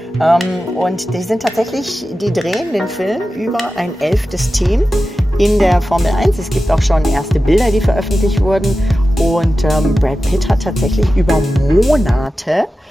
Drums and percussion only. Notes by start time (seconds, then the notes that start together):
0.14 mid tom
0.41 finger snap
1.09 mid tom, high conga
1.47 finger snap
1.88 high conga
2.27 mid tom, high conga
2.41 finger snap
2.53 finger snap
3.06 high conga
3.59 finger snap
4.12 kick
4.39 mid tom, open hi-hat
4.66 kick
4.92 open hi-hat
5.19 kick
5.33 high conga
5.45 open hi-hat
5.72 kick
5.98 open hi-hat
6.13 high conga
6.25 kick
6.52 mid tom, open hi-hat, high conga
6.78 kick
7.05 open hi-hat
7.31 kick, high conga
7.58 open hi-hat
7.84 kick
8.11 open hi-hat
8.37 kick
8.64 mid tom, open hi-hat
8.90 kick
9.17 open hi-hat
9.44 kick
9.58 high conga
9.70 open hi-hat
9.97 kick
10.23 open hi-hat
10.38 high conga
10.50 kick
10.76 mid tom, open hi-hat, high conga
11.03 kick
11.29 open hi-hat
11.44 open hi-hat
11.56 kick, high conga
11.82 open hi-hat
12.09 kick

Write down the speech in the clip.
Ähm, und die sind tatsächlich, die drehen den Film über ein elftes Team in der Formel 1. Es gibt auch schon erste Bilder, die veröffentlicht wurden. Und ähm, Brad Pitt hat tatsächlich über Monate